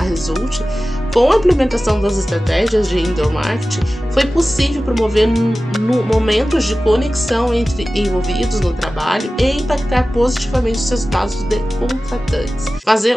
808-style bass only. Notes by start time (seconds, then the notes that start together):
Already playing: D#1
0.74 C#1
0.93 D#1
1.12 D#1
1.51 D#1
1.89 G#1
2.28 G#2
2.47 G#1
3.23 G#2
3.82 G#1
4.59 B1
5.36 B2
6.13 B1
7.28 B1
7.66 E1
8.43 E1
8.62 E1
9.39 E1
9.97 E1
10.55 E1
11.12 D#1
12.28 D#1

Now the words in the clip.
Result, com a implementação das estratégias de indoor marketing, foi possível promover momentos de conexão entre envolvidos no trabalho e impactar positivamente os resultados de contratantes. Fazer